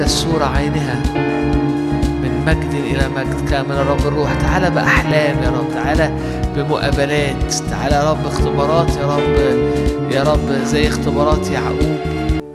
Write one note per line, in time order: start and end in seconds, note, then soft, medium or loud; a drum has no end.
0.00 0.27 C#3 medium
0.00 0.28 F#3 medium
0.00 2.48 A#3 medium
0.00 0.28 D#4 medium
0.00 0.27 F#4 medium
0.00 0.27 F#5 medium
0.05 0.25 B1 medium
0.05 muted clean electric guitar stroke soft
0.05 kick loud
0.05 snare loud
0.05 closed hi-hat medium
0.19 muted clean electric guitar stroke soft
0.30 0.50 C#2 loud
0.30 4.43 D#3 medium
0.30 0.43 B3 loud
0.30 2.49 B3 medium
0.30 6.15 F4 medium
0.30 0.43 F4 loud
0.30 2.48 G#4 medium
0.30 0.43 A#4 loud
0.30 0.43 D#5 loud
0.30 2.47 G#5 loud
0.30 open hi-hat soft
0.44 0.53 B3 soft
0.44 0.53 F4 medium
0.44 0.53 A#4 medium
0.44 closed hi-hat soft
0.54 0.74 C#2 loud
0.54 muted clean electric guitar stroke soft
0.54 kick loud
0.54 closed hi-hat medium
0.68 0.78 B3 medium
0.68 0.79 F4 medium
0.68 0.79 A#4 medium
0.68 0.80 D#5 medium
0.80 0.95 B3 medium
0.80 0.92 F4 medium
0.80 0.92 A#4 medium
0.80 0.92 F5 medium
0.80 open hi-hat medium
0.92 1.02 C#3 medium
0.92 muted clean electric guitar stroke soft
0.92 closed hi-hat soft
1.04 muted fingered electric bass stroke soft
1.04 kick loud
1.04 snare loud
1.04 closed hi-hat medium
1.17 1.26 C#3 loud
1.17 muted clean electric guitar stroke soft
1.27 1.48 B3 medium
1.27 1.40 F4 medium
1.27 1.40 A#4 medium
1.27 1.40 D#5 loud
1.27 open hi-hat medium
1.41 1.51 C#2 medium
1.41 muted clean electric guitar stroke medium
1.41 closed hi-hat soft
1.52 1.72 C#3 loud
1.52 1.72 B3 medium
1.52 1.65 F4 medium
1.52 1.65 A#4 medium
1.52 1.65 D#5 medium
1.52 kick loud
1.52 closed hi-hat soft
1.66 muted clean electric guitar stroke soft
1.66 snare soft
1.77 muted clean electric guitar stroke soft
1.77 open hi-hat medium
1.90 2.00 C#2 loud
1.90 2.01 B3 soft
1.90 2.01 F4 soft
1.90 2.01 A#4 medium
1.90 2.01 D#5 medium
1.90 closed hi-hat soft
2.02 2.28 C#2 medium
2.02 muted clean electric guitar stroke medium
2.02 kick loud
2.02 snare loud
2.02 closed hi-hat medium
2.15 muted clean electric guitar stroke soft
2.26 2.46 D2 medium
2.26 2.39 B3 medium
2.26 2.39 F4 loud
2.26 2.38 A#4 loud
2.26 2.38 D#5 loud
2.26 open hi-hat medium
2.39 2.50 B3 medium
2.39 2.51 F4 medium
2.39 2.50 A#4 medium
2.39 2.50 F5 medium
2.39 closed hi-hat soft
2.51 2.70 D#2 loud
2.51 4.45 F#3 medium
2.51 4.45 C#4 medium
2.51 3.47 A#4 medium
2.51 3.47 A#5 medium
2.51 muted clean electric guitar stroke soft
2.51 kick loud
2.51 closed hi-hat medium
2.64 2.74 C#4 medium
2.64 2.74 F#4 medium
2.64 2.75 A#4 medium
2.64 2.76 F5 medium
2.75 2.91 C#4 medium
2.75 2.88 F#4 medium
2.75 2.87 A#4 medium
2.75 2.87 F#5 medium
2.75 open hi-hat medium
2.88 3.08 D#2 medium
2.88 muted clean electric guitar stroke soft
2.88 closed hi-hat soft
3.00 kick loud
3.00 snare loud
3.00 closed hi-hat medium
3.13 muted clean electric guitar stroke soft
3.25 3.44 C#2 medium
3.25 3.45 C#4 medium
3.25 3.38 F#4 medium
3.25 3.38 A#4 medium
3.25 3.37 F5 medium
3.25 open hi-hat medium
3.38 muted clean electric guitar stroke soft
3.38 closed hi-hat soft
3.48 3.69 C#4 medium
3.48 3.62 F#4 medium
3.48 4.45 A#4 medium
3.48 3.62 A#4 medium
3.48 3.61 F5 medium
3.48 4.45 A#5 medium
3.48 kick loud
3.48 closed hi-hat soft
3.62 muted clean electric guitar stroke soft
3.73 3.93 D#2 loud
3.73 muted clean electric guitar stroke soft
3.73 open hi-hat medium
3.86 3.98 C#4 medium
3.86 3.98 F#4 medium
3.86 3.98 A#4 medium
3.86 3.99 F5 medium
3.86 closed hi-hat soft
3.98 4.17 C#2 medium
3.98 muted clean electric guitar stroke soft
3.98 kick loud
3.98 snare loud
3.98 closed hi-hat medium
4.12 muted clean electric guitar stroke soft
4.22 4.47 C2 loud
4.22 4.36 C#4 medium
4.22 4.36 F#4 medium
4.22 4.36 A#4 loud
4.22 4.36 F5 medium
4.22 open hi-hat medium
4.36 4.47 C#4 soft
4.36 4.47 F#4 medium
4.36 4.47 A#4 medium
4.36 4.49 F#5 medium
4.36 closed hi-hat soft
4.47 4.66 C#2 loud
4.47 8.11 C#3 medium
4.47 6.17 F#3 medium
4.47 6.17 A#3 medium
4.47 6.15 G#4 medium
4.47 6.15 G#5 medium
4.47 muted clean electric guitar stroke soft
4.47 kick medium
4.47 closed hi-hat medium
4.60 4.71 C#4 medium
4.60 4.71 F#4 medium
4.60 4.72 A#4 medium
4.60 4.73 F5 medium
4.72 4.87 C#4 medium
4.72 4.85 F#4 medium
4.72 4.84 A#4 medium
4.72 4.85 F#5 medium
4.72 open hi-hat medium
4.85 4.94 C#3 medium
4.85 muted clean electric guitar stroke soft
4.85 closed hi-hat soft
4.96 kick loud
4.96 snare loud
4.96 closed hi-hat medium
5.10 5.19 C#3 loud
5.10 muted clean electric guitar stroke soft
5.21 5.41 C#4 medium
5.21 5.34 F#4 medium
5.21 5.33 A#4 medium
5.21 5.33 F5 loud
5.21 open hi-hat medium
5.34 5.43 C#2 medium
5.34 muted clean electric guitar stroke medium
5.34 closed hi-hat soft
5.45 5.64 C#3 loud
5.45 muted clean electric guitar stroke soft
5.45 kick loud
5.45 closed hi-hat soft
5.59 muted clean electric guitar stroke soft
5.59 snare soft
5.70 5.84 C#4 medium
5.70 5.83 F#4 medium
5.70 5.82 A#4 medium
5.70 5.82 F5 medium
5.70 open hi-hat medium
5.83 5.92 C#2 loud
5.83 5.95 C#4 medium
5.83 5.95 F#4 soft
5.83 5.95 A#4 medium
5.83 5.96 F5 medium
5.83 closed hi-hat soft
5.94 6.20 C#2 medium
5.94 muted clean electric guitar stroke soft
5.94 kick loud
5.94 snare loud
5.94 closed hi-hat medium
6.09 muted clean electric guitar stroke soft
6.18 6.57 B1 loud
6.18 8.12 F#3 medium
6.18 8.12 A#3 medium
6.18 6.32 C#4 medium
6.18 8.13 D#4 medium
6.18 6.32 F4 medium
6.18 8.10 F#4 medium
6.18 6.32 A#4 medium
6.18 6.31 D#5 loud
6.18 8.10 F#5 medium
6.18 open hi-hat medium
6.32 6.43 C#4 soft
6.32 6.44 F4 medium
6.32 6.44 A#4 medium
6.32 6.45 F5 medium
6.32 closed hi-hat medium
6.43 muted clean electric guitar stroke soft
6.43 kick loud
6.43 closed hi-hat medium
6.56 6.66 C#4 medium
6.56 6.67 F4 medium
6.56 6.67 A#4 medium
6.56 6.69 D#5 medium
6.68 6.83 C#4 medium
6.68 6.80 F4 medium
6.68 6.80 A#4 medium
6.68 6.80 F5 medium
6.68 open hi-hat medium
6.80 7.00 B1 medium
6.80 muted clean electric guitar stroke soft
6.80 closed hi-hat soft
6.92 kick loud
6.92 snare loud
6.92 closed hi-hat medium
7.05 muted clean electric guitar stroke soft
7.16 7.36 B1 medium
7.16 7.36 C#4 medium
7.16 7.29 F4 medium
7.16 7.29 A#4 medium
7.16 7.28 D#5 medium
7.16 open hi-hat medium
7.29 muted clean electric guitar stroke soft
7.29 closed hi-hat soft
7.41 7.61 C#4 medium
7.41 7.54 F4 medium
7.41 7.54 A#4 medium
7.41 7.53 D#5 medium
7.41 kick loud
7.41 closed hi-hat soft
7.55 muted clean electric guitar stroke soft
7.65 7.85 A#1 loud
7.65 muted clean electric guitar stroke soft
7.65 open hi-hat medium
7.78 7.89 C#4 soft
7.78 7.89 F4 medium
7.78 7.90 A#4 medium
7.78 7.90 D#5 medium
7.78 closed hi-hat soft
7.90 8.15 B1 medium
7.90 kick loud
7.90 snare loud
7.90 closed hi-hat medium
8.03 muted clean electric guitar stroke soft
8.13 8.34 C#2 medium
8.13 10.18 D#3 medium
8.13 10.18 A#3 medium
8.13 8.26 B3 medium
8.13 10.18 B3 medium
8.13 8.26 F4 medium
8.13 10.18 F4 medium
8.13 9.35 G#4 medium
8.13 8.26 A#4 loud
8.13 8.26 D#5 loud
8.13 9.35 G#5 loud
8.13 open hi-hat medium
8.26 8.37 B3 medium
8.26 8.37 F4 medium
8.26 8.37 A#4 medium
8.26 8.39 F5 medium
8.26 closed hi-hat medium
8.38 8.58 C#2 loud
8.38 muted clean electric guitar stroke soft
8.38 kick loud
8.38 closed hi-hat medium
8.51 8.61 B3 medium
8.51 8.62 F4 medium
8.51 8.62 A#4 medium
8.51 8.64 D#5 medium
8.63 8.79 B3 medium
8.63 8.77 F4 medium
8.63 8.76 A#4 medium
8.63 8.76 F5 medium
8.63 open hi-hat medium
8.76 8.85 C#3 medium
8.76 muted clean electric guitar stroke medium
8.76 closed hi-hat soft
8.88 kick loud
8.88 snare loud
8.88 closed hi-hat medium
9.01 9.10 C#3 medium
9.01 muted clean electric guitar stroke soft
9.12 9.32 B3 medium
9.12 9.25 F4 medium
9.12 9.25 A#4 medium
9.12 9.25 D#5 medium
9.12 open hi-hat medium
9.25 9.34 D#2 medium
9.25 muted clean electric guitar stroke soft
9.25 closed hi-hat soft
9.36 9.56 B3 medium
9.36 9.50 F4 medium
9.36 10.32 F4 medium
9.36 9.50 A#4 medium
9.36 9.49 D#5 medium
9.36 10.32 F5 medium
9.36 kick loud
9.36 snare soft
9.50 9.59 B2 medium
9.50 muted clean electric guitar stroke soft
9.50 snare soft
9.61 9.71 C#2 medium
9.61 muted clean electric guitar stroke soft
9.74 9.83 C#2 medium
9.74 9.85 B3 medium
9.74 9.85 F4 medium
9.74 9.85 A#4 medium
9.74 9.85 D#5 medium
9.74 snare medium
9.86 muted clean electric guitar stroke soft
9.86 kick loud
9.86 snare medium
9.98 10.07 C#3 medium
9.98 muted clean electric guitar stroke soft
10.10 10.23 B3 medium
10.10 10.22 F4 medium
10.10 10.22 A#4 medium
10.10 10.23 D#5 medium
10.10 snare medium
10.23 10.32 D2 medium
10.23 10.35 B3 soft
10.23 10.35 F4 medium
10.23 10.35 A#4 medium
10.23 10.35 F5 medium
10.23 snare medium
10.33 10.45 D#2 loud
10.33 12.40 D#3 medium
10.33 12.40 F#3 medium
10.33 11.10 A#3 loud
10.33 12.40 C#4 medium
10.33 12.40 F#4 medium
10.33 12.40 F5 loud
10.33 12.40 F5 medium
10.33 muted clean electric guitar stroke soft
10.33 kick loud
10.33 crash loud
10.47 10.57 C#4 medium
10.47 10.58 F#4 medium
10.47 10.58 A#4 medium
10.47 10.59 F5 medium
10.47 closed hi-hat soft
10.58 10.74 C#4 medium
10.58 10.71 F#4 medium
10.58 10.70 A#4 medium
10.58 10.70 F5 medium
10.58 open hi-hat medium
10.71 10.81 C#2 medium
10.71 muted clean electric guitar stroke medium
10.71 closed hi-hat soft
10.83 11.07 C#2 medium
10.83 muted clean electric guitar stroke soft
10.83 kick loud
10.83 snare loud
10.96 11.06 C#4 medium
10.96 11.07 F#4 medium
10.96 11.07 A#4 medium
10.96 11.08 F#5 medium
10.96 closed hi-hat soft
11.07 11.26 D#2 loud
11.07 11.30 F4 loud
11.07 muted clean electric guitar stroke soft
11.07 open hi-hat medium
11.20 muted clean electric guitar stroke soft
11.20 closed hi-hat soft
11.31 11.56 F#2 medium
11.31 12.08 F#4 loud
11.31 muted clean electric guitar stroke soft
11.31 kick loud
11.31 closed hi-hat medium
11.45 11.55 C#4 medium
11.45 11.56 F#4 medium
11.45 11.56 A#4 medium
11.45 11.57 F#5 medium
11.45 closed hi-hat medium
11.55 11.75 D#2 loud
11.55 11.75 C#4 medium
11.55 11.68 F#4 medium
11.55 11.68 A#4 loud
11.55 11.68 F5 loud
11.55 open hi-hat medium
11.69 muted clean electric guitar stroke soft
11.69 closed hi-hat medium
11.81 11.91 D#3 medium
11.81 muted clean electric guitar stroke soft
11.81 kick loud
11.81 snare loud
11.93 muted clean electric guitar stroke medium
11.93 closed hi-hat soft
12.04 12.15 D#2 loud
12.04 12.30 D#4 medium
12.04 open hi-hat medium
12.18 12.26 D2 medium
12.18 muted clean electric guitar stroke medium
12.18 closed hi-hat medium
12.29 12.39 D#2 loud
12.29 12.40 D#4 loud
12.29 muted clean electric guitar stroke medium
12.29 kick loud
12.29 closed hi-hat medium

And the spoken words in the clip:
الصورة عينها من مجد إلى مجد. كامل رب الروح. تعالى بأحلام يا رب. تعالى بمقابلات. تعالى يا رب اختبارات يا رب. يا رب زي اختبارات يعقوب